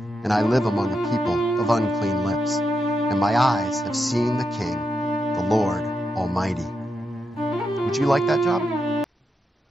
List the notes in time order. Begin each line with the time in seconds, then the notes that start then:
Already playing: A#2
0.36 D4
0.45 F4
0.51 D4
0.61 F4
0.68 D4
0.76 F4
0.84 D4
0.93 F4
1.04 D4
1.25 F4
1.55 F4
1.63 D4
3.80 A#2
3.90 C4
4.10 D4
4.63 D4
7.37 D4
7.52 F4
7.61 A#4
7.65 G4
7.77 F4
7.89 G4
8.01 F4
8.61 D4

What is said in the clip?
and I live among a people of unclean lips, and my eyes have seen the King, the Lord Almighty. Would you like that job?